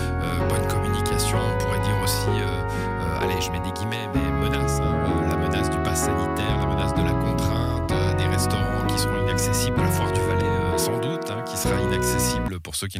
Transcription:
0.00 0.40 E1 medium
0.00 0.36 F#3 medium
0.00 0.40 F#3 medium
0.00 0.40 A#3 medium
0.00 0.37 C#4 soft
0.00 0.41 C#4 medium
0.00 0.37 F#4 soft
0.00 0.41 F#4 medium
0.00 0.37 A#4 soft
0.00 0.38 A#4 medium
0.00 7.85 C#5 medium
0.00 4.11 F#5 medium
0.00 0.38 C#6 medium
0.39 1.06 F#1 loud
0.39 0.86 F#2 medium
0.39 0.87 C#3 medium
0.39 4.11 F#3 medium
0.39 0.87 F#3 medium
0.39 0.87 A#3 medium
0.39 0.86 C#4 medium
0.39 7.86 G#4 medium
0.39 0.85 G#4 medium
0.39 1.36 G#4 medium
0.39 4.11 A#5 medium
0.86 1.32 F#3 soft
0.86 1.34 A#3 soft
0.86 1.34 C#4 medium
0.86 1.33 G#4 medium
1.11 3.64 G#1 medium
1.33 1.80 F#3 medium
1.33 1.79 C#4 medium
1.33 2.24 F#4 soft
1.33 2.24 G#4 soft
1.33 1.78 G#4 medium
1.33 2.30 B4 loud
1.33 2.24 C#5 soft
1.80 2.75 F#3 soft
1.80 2.74 C#4 soft
1.80 2.73 G#4 medium
2.27 3.18 F#4 soft
2.27 3.18 G#4 soft
2.27 3.18 A#4 medium
2.27 3.68 A#4 medium
2.73 3.19 F#3 soft
2.73 3.20 A#3 soft
2.73 3.21 C#4 medium
2.73 3.21 G#4 medium
3.20 4.14 F#3 medium
3.20 4.15 A#3 medium
3.20 4.15 C#4 medium
3.20 4.12 F#4 soft
3.20 4.12 G#4 soft
3.20 4.16 G#4 medium
3.20 4.12 A#4 soft
4.14 4.81 C#2 medium
4.14 4.61 C#3 medium
4.14 7.86 C#3 medium
4.14 4.61 E3 medium
4.14 4.62 C#4 medium
4.14 4.61 E4 medium
4.14 5.05 G#4 loud
4.14 4.59 G#4 medium
4.14 7.86 E5 medium
4.14 6.01 C#6 medium
4.61 5.08 C#4 soft
4.61 5.09 E4 soft
4.61 5.08 G#4 medium
4.84 6.45 D#2 medium
5.08 5.99 C#4 soft
5.08 5.56 C#4 medium
5.08 5.99 E4 soft
5.08 5.55 E4 medium
5.08 7.39 F#4 loud
5.08 5.99 G#4 soft
5.08 5.53 G#4 medium
5.55 6.50 C#4 soft
5.55 6.49 E4 soft
5.55 6.47 G#4 medium
6.02 6.93 C#4 soft
6.02 6.93 E4 soft
6.02 6.93 G#4 medium
6.02 7.88 B5 medium
6.48 6.93 C#2 medium
6.48 6.95 C#4 soft
6.48 6.96 E4 medium
6.48 6.96 G#4 medium
6.95 7.39 B1 medium
6.95 7.89 E3 medium
6.95 7.86 C#4 soft
6.95 7.90 C#4 medium
6.95 7.87 E4 soft
6.95 7.90 E4 medium
6.95 7.87 G#4 soft
6.95 7.91 G#4 medium
7.43 7.86 E1 medium
7.89 8.56 F#1 loud
7.89 8.36 F#2 medium
7.89 8.36 D#3 medium
7.89 9.73 F#3 medium
7.89 8.37 F#3 medium
7.89 8.36 B3 medium
7.89 8.35 D#4 medium
7.89 8.34 F#4 medium
7.89 8.86 F#4 loud
7.89 9.76 B4 medium
7.89 9.76 D#5 medium
7.89 11.61 F#5 medium
7.89 9.75 D#6 medium
8.35 8.81 F#3 soft
8.35 8.83 B3 soft
8.35 8.83 D#4 medium
8.35 8.83 F#4 medium
8.60 9.73 G#1 medium
8.82 9.30 F#3 medium
8.82 9.74 B3 soft
8.82 9.30 B3 medium
8.82 9.75 D#4 soft
8.82 9.30 D#4 medium
8.82 9.75 F#4 medium
8.82 9.29 F#4 medium
8.82 9.77 B4 loud
9.30 9.78 F#3 soft
9.30 9.78 B3 soft
9.30 9.78 D#4 medium
9.30 9.77 F#4 soft
9.77 10.67 F#1 loud
9.77 10.24 F#2 medium
9.77 10.24 C#3 medium
9.77 10.25 E3 medium
9.77 11.61 F#3 medium
9.77 10.25 A#3 medium
9.77 10.23 E4 medium
9.77 10.22 F#4 medium
9.77 11.63 A#4 medium
9.77 11.14 A#4 loud
9.77 11.63 E5 medium
9.77 11.63 C#6 medium
10.23 10.69 E3 soft
10.23 10.70 A#3 soft
10.23 10.71 E4 soft
10.23 10.71 F#4 medium
10.70 11.64 E3 medium
10.70 11.65 A#3 medium
10.70 11.62 E4 soft
10.70 11.66 E4 medium
10.70 11.63 F#4 soft
10.70 11.66 F#4 medium
10.70 11.62 A#4 soft
11.64 12.31 B1 loud
11.64 12.11 B2 medium
11.64 12.12 F#3 medium
11.64 12.48 B3 medium
11.64 12.12 B3 medium
11.64 12.12 D#4 medium
11.64 12.10 F#4 medium
11.64 12.48 B4 medium
11.64 12.48 B4 loud
11.64 12.48 D#5 medium
11.64 12.48 F#5 medium
11.64 12.48 D#6 medium
12.11 12.48 B3 soft
12.11 12.48 D#4 soft
12.11 12.48 F#4 medium
12.34 12.48 A#1 medium

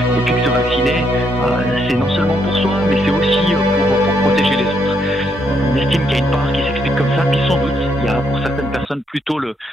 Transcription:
0.00 1.98 B1 medium
0.00 1.98 B2 soft
0.00 1.97 F#4 soft
0.00 1.97 B4 soft
0.00 1.98 B4 soft
0.00 1.97 D#5 soft
0.00 1.98 D#5 soft
0.00 1.97 F#5 soft
0.00 1.56 D#6 soft
0.00 1.56 F6 soft
2.02 5.44 G1 soft
2.02 5.44 G2 medium
2.02 5.44 A4 soft
2.02 5.44 B4 soft
2.02 5.44 B4 medium
2.02 5.44 D5 medium
2.02 5.48 D5 soft
2.02 5.48 A5 soft
2.02 8.56 G6 soft
2.02 7.68 G#6 soft
5.47 8.79 C#2 soft
5.47 8.79 C#3 soft
5.47 8.79 F4 soft
5.47 8.79 B4 soft
5.47 8.85 B4 soft
5.47 8.85 C#5 soft
5.47 8.79 C#5 soft
5.47 8.85 F5 soft

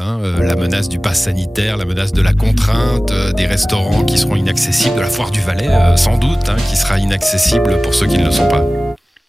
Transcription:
0.34 2.10 A#1 medium
0.34 2.13 G3 soft
0.34 2.14 C4 soft
0.34 2.14 F4 soft
0.39 2.15 A#4 soft
0.39 2.15 D5 soft
2.13 3.58 G#1 medium
2.73 3.91 F3 soft
2.73 3.91 A#3 soft
2.73 3.92 D#4 soft
2.73 3.92 G#4 soft
2.78 3.93 C5 soft
3.05 3.60 D5 soft
3.34 3.79 D#5 soft
3.63 3.90 F2 soft
3.63 4.08 F#5 soft
3.86 7.42 D3 soft
3.90 5.65 A#1 medium
3.90 7.45 G3 soft
3.90 7.46 C4 soft
3.90 brush sweep soft
3.90 snare soft
3.97 4.83 F4 soft
4.80 6.55 F4 soft
4.80 5.68 D5 medium
4.80 snare soft
4.80 hi-hat pedal soft
4.85 5.72 A4 soft
5.67 7.13 F1 medium
5.67 5.70 E5 medium
5.67 brush sweep soft
5.72 7.43 A4 medium
5.72 7.43 D5 soft
5.72 7.23 F5 medium
6.58 snare soft
6.58 hi-hat pedal soft
7.19 7.49 D#5 medium
7.19 muted upright bass stroke soft
7.46 8.96 A#1 medium
7.46 brush sweep soft
7.51 8.07 F4 medium
7.51 8.37 G#4 medium
7.51 8.33 D5 medium
8.04 8.96 D3 soft
8.04 8.96 G#3 soft
8.04 8.96 C4 soft
8.09 8.96 F4 soft
8.35 8.96 D5 medium
8.35 snare soft
8.35 hi-hat pedal soft
8.39 8.96 G#4 medium
8.39 8.96 F5 medium

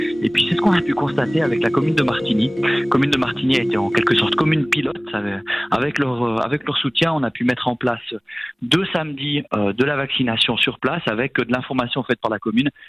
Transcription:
0.00 0.26 D#2 medium
0.00 0.19 D#4 medium
0.34 0.63 G#1 medium
0.34 0.45 C4 medium
0.52 0.63 F4 soft
0.70 1.00 D#2 medium
0.70 0.93 D#4 medium
1.08 1.37 C#2 medium
1.08 1.18 C4 medium
1.26 1.37 D#4 medium
1.44 1.74 F#1 medium
1.44 1.55 F4 medium
1.63 1.74 F#4 medium
1.82 2.11 C#2 medium
1.82 1.93 A#4 medium
2.00 2.11 C5 medium
2.19 2.49 F#1 medium
2.19 2.30 A#4 medium
2.38 2.49 F#4 soft
2.57 2.87 C#2 medium
2.57 2.68 F4 soft
2.76 2.98 F#4 soft
2.95 3.25 F#1 medium
3.14 3.37 F#4 soft
3.34 3.49 C#2 medium
3.53 3.71 C2 medium
3.53 3.65 F4 soft
3.73 3.91 A#1 soft
3.73 3.84 F#4 medium
3.92 4.10 G#1 soft
3.92 4.04 F4 medium
4.11 7.99 G#1 medium
4.11 7.99 G#3 soft
4.16 8.03 C4 soft
4.20 8.07 D#4 soft
4.20 8.11 G#4 soft

